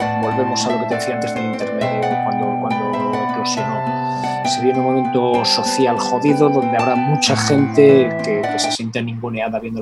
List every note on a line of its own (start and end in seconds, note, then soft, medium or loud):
0.00 1.77 A2 medium
0.00 0.23 D5 medium
0.00 0.21 F#5 medium
0.00 0.92 A5 medium
0.23 0.66 D5 medium
0.23 0.67 F#5 medium
0.31 0.80 C4 medium
0.60 1.09 A3 soft
0.70 0.91 C5 medium
0.70 0.91 E5 medium
0.91 1.40 C4 medium
0.91 1.34 A4 medium
0.91 1.35 D5 medium
0.91 1.55 F#5 medium
1.21 1.52 D4 soft
1.36 1.58 A4 medium
1.36 1.59 C5 medium
1.53 1.83 C4 medium
1.60 1.82 B4 medium
1.60 1.81 D5 medium
1.81 3.53 B2 medium
1.81 2.03 C5 medium
1.81 2.02 E5 medium
1.81 2.72 G5 medium
2.02 2.67 D5 medium
2.02 2.67 F#5 medium
2.11 2.59 B3 medium
2.42 2.89 G3 medium
2.70 3.17 B3 soft
2.70 2.92 D5 medium
2.70 2.92 G5 medium
2.70 3.55 B5 medium
2.93 3.14 C5 medium
2.93 3.13 E5 medium
3.00 3.29 C4 soft
3.13 3.54 D5 medium
3.13 3.55 F#5 medium
3.29 3.58 B3 medium
3.55 5.31 C3 medium
3.55 4.20 C5 medium
3.55 4.20 E5 medium
3.55 4.46 A5 medium
3.86 4.33 B3 medium
4.16 4.63 G3 soft
4.23 4.45 D5 medium
4.23 4.44 F#5 medium
4.44 4.93 B3 medium
4.44 5.31 E5 medium
4.44 5.36 G5 medium
4.44 5.31 G5 medium
4.74 5.05 C4 medium
5.05 5.53 B3 medium
5.34 5.83 G3 medium
5.34 6.74 C5 medium
5.34 6.75 G5 medium
5.34 6.31 A5 medium
5.65 6.16 B3 medium
5.96 6.50 G3 medium
6.28 6.82 B3 medium
6.28 7.27 G5 medium
6.62 6.95 C4 medium
6.79 8.38 F#5 medium
6.79 8.37 A5 medium
6.95 7.26 B3 medium
7.27 8.75 A2 medium
7.27 7.72 F#5 medium
7.58 8.07 C4 medium
7.74 8.75 E5 medium
7.89 8.37 E3 medium
8.19 8.48 C4 medium
8.43 8.64 D5 medium
8.43 8.63 F#5 medium
8.49 8.75 D4 soft
8.64 8.75 E5 medium
8.64 8.75 G5 medium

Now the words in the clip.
Volvemos a lo que te decía antes del intermedio, cuando, cuando eclosionó. Se viene un momento social jodido donde habrá mucha gente que, se siente ninguneada viendo